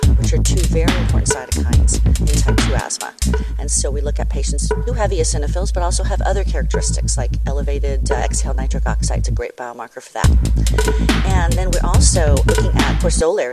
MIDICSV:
0, 0, Header, 1, 3, 480
1, 0, Start_track
1, 0, Tempo, 425532
1, 32, Time_signature, 4, 2, 24, 8
1, 14903, End_track
2, 0, Start_track
2, 0, Title_t, "Wobble bass"
2, 0, Program_c, 0, 39
2, 32, Note_on_c, 0, 33, 99
2, 738, Note_off_c, 0, 33, 0
2, 749, Note_on_c, 0, 33, 98
2, 1457, Note_off_c, 0, 33, 0
2, 1710, Note_on_c, 0, 38, 93
2, 1934, Note_off_c, 0, 38, 0
2, 1951, Note_on_c, 0, 33, 102
2, 3138, Note_off_c, 0, 33, 0
2, 3630, Note_on_c, 0, 35, 100
2, 3853, Note_off_c, 0, 35, 0
2, 3871, Note_on_c, 0, 33, 83
2, 10591, Note_off_c, 0, 33, 0
2, 11550, Note_on_c, 0, 33, 103
2, 12737, Note_off_c, 0, 33, 0
2, 12751, Note_on_c, 0, 33, 98
2, 13107, Note_off_c, 0, 33, 0
2, 13123, Note_on_c, 0, 28, 97
2, 13457, Note_off_c, 0, 28, 0
2, 13471, Note_on_c, 0, 33, 103
2, 13827, Note_off_c, 0, 33, 0
2, 13844, Note_on_c, 0, 33, 98
2, 14898, Note_off_c, 0, 33, 0
2, 14903, End_track
3, 0, Start_track
3, 0, Title_t, "Drums"
3, 31, Note_on_c, 9, 42, 74
3, 32, Note_on_c, 9, 36, 113
3, 144, Note_off_c, 9, 42, 0
3, 145, Note_off_c, 9, 36, 0
3, 270, Note_on_c, 9, 42, 51
3, 383, Note_off_c, 9, 42, 0
3, 512, Note_on_c, 9, 42, 78
3, 624, Note_off_c, 9, 42, 0
3, 645, Note_on_c, 9, 42, 47
3, 672, Note_off_c, 9, 42, 0
3, 672, Note_on_c, 9, 42, 63
3, 717, Note_off_c, 9, 42, 0
3, 717, Note_on_c, 9, 42, 77
3, 829, Note_off_c, 9, 42, 0
3, 992, Note_on_c, 9, 38, 111
3, 992, Note_on_c, 9, 42, 76
3, 1105, Note_off_c, 9, 38, 0
3, 1105, Note_off_c, 9, 42, 0
3, 1232, Note_on_c, 9, 36, 57
3, 1232, Note_on_c, 9, 42, 52
3, 1345, Note_off_c, 9, 36, 0
3, 1345, Note_off_c, 9, 42, 0
3, 1472, Note_on_c, 9, 37, 82
3, 1472, Note_on_c, 9, 42, 80
3, 1585, Note_off_c, 9, 37, 0
3, 1585, Note_off_c, 9, 42, 0
3, 1713, Note_on_c, 9, 46, 96
3, 1826, Note_off_c, 9, 46, 0
3, 1951, Note_on_c, 9, 42, 76
3, 1952, Note_on_c, 9, 36, 113
3, 2064, Note_off_c, 9, 42, 0
3, 2065, Note_off_c, 9, 36, 0
3, 2190, Note_on_c, 9, 42, 55
3, 2303, Note_off_c, 9, 42, 0
3, 2325, Note_on_c, 9, 36, 60
3, 2431, Note_on_c, 9, 42, 80
3, 2438, Note_off_c, 9, 36, 0
3, 2543, Note_off_c, 9, 42, 0
3, 2563, Note_on_c, 9, 42, 51
3, 2590, Note_off_c, 9, 42, 0
3, 2590, Note_on_c, 9, 42, 63
3, 2634, Note_off_c, 9, 42, 0
3, 2634, Note_on_c, 9, 42, 81
3, 2670, Note_on_c, 9, 46, 66
3, 2747, Note_off_c, 9, 42, 0
3, 2783, Note_off_c, 9, 46, 0
3, 2802, Note_on_c, 9, 37, 59
3, 2910, Note_on_c, 9, 38, 115
3, 2910, Note_on_c, 9, 42, 82
3, 2915, Note_off_c, 9, 37, 0
3, 3023, Note_off_c, 9, 38, 0
3, 3023, Note_off_c, 9, 42, 0
3, 3151, Note_on_c, 9, 42, 52
3, 3263, Note_off_c, 9, 42, 0
3, 3391, Note_on_c, 9, 42, 82
3, 3503, Note_off_c, 9, 42, 0
3, 3630, Note_on_c, 9, 46, 95
3, 3743, Note_off_c, 9, 46, 0
3, 3763, Note_on_c, 9, 37, 51
3, 3876, Note_off_c, 9, 37, 0
3, 5311, Note_on_c, 9, 37, 71
3, 5424, Note_off_c, 9, 37, 0
3, 7604, Note_on_c, 9, 37, 48
3, 7717, Note_off_c, 9, 37, 0
3, 9151, Note_on_c, 9, 37, 73
3, 9264, Note_off_c, 9, 37, 0
3, 11551, Note_on_c, 9, 36, 120
3, 11551, Note_on_c, 9, 42, 81
3, 11664, Note_off_c, 9, 36, 0
3, 11664, Note_off_c, 9, 42, 0
3, 11791, Note_on_c, 9, 42, 56
3, 11904, Note_off_c, 9, 42, 0
3, 12031, Note_on_c, 9, 42, 82
3, 12144, Note_off_c, 9, 42, 0
3, 12164, Note_on_c, 9, 37, 74
3, 12164, Note_on_c, 9, 42, 51
3, 12191, Note_off_c, 9, 42, 0
3, 12191, Note_on_c, 9, 42, 70
3, 12235, Note_off_c, 9, 42, 0
3, 12235, Note_on_c, 9, 42, 84
3, 12270, Note_off_c, 9, 37, 0
3, 12270, Note_on_c, 9, 37, 79
3, 12348, Note_off_c, 9, 42, 0
3, 12383, Note_off_c, 9, 37, 0
3, 12509, Note_on_c, 9, 38, 121
3, 12509, Note_on_c, 9, 42, 85
3, 12622, Note_off_c, 9, 38, 0
3, 12622, Note_off_c, 9, 42, 0
3, 12750, Note_on_c, 9, 42, 56
3, 12751, Note_on_c, 9, 36, 61
3, 12863, Note_off_c, 9, 42, 0
3, 12864, Note_off_c, 9, 36, 0
3, 12989, Note_on_c, 9, 42, 82
3, 13102, Note_off_c, 9, 42, 0
3, 13230, Note_on_c, 9, 46, 95
3, 13342, Note_off_c, 9, 46, 0
3, 13470, Note_on_c, 9, 42, 84
3, 13471, Note_on_c, 9, 36, 122
3, 13583, Note_off_c, 9, 42, 0
3, 13584, Note_off_c, 9, 36, 0
3, 13709, Note_on_c, 9, 42, 56
3, 13822, Note_off_c, 9, 42, 0
3, 13844, Note_on_c, 9, 36, 65
3, 13950, Note_on_c, 9, 42, 82
3, 13957, Note_off_c, 9, 36, 0
3, 14063, Note_off_c, 9, 42, 0
3, 14084, Note_on_c, 9, 37, 78
3, 14084, Note_on_c, 9, 42, 51
3, 14110, Note_off_c, 9, 42, 0
3, 14110, Note_on_c, 9, 42, 68
3, 14154, Note_off_c, 9, 42, 0
3, 14154, Note_on_c, 9, 42, 86
3, 14190, Note_off_c, 9, 37, 0
3, 14190, Note_on_c, 9, 37, 75
3, 14267, Note_off_c, 9, 42, 0
3, 14303, Note_off_c, 9, 37, 0
3, 14430, Note_on_c, 9, 38, 125
3, 14430, Note_on_c, 9, 42, 83
3, 14543, Note_off_c, 9, 38, 0
3, 14543, Note_off_c, 9, 42, 0
3, 14669, Note_on_c, 9, 42, 55
3, 14782, Note_off_c, 9, 42, 0
3, 14903, End_track
0, 0, End_of_file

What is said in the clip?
which are two very important cytokines in type 2 asthma. And so we look at patients who have eosinophils, but also have other characteristics like elevated uh, exhaled nitric oxide. It's a great biomarker for that. And then we're also looking at, of course, Xolair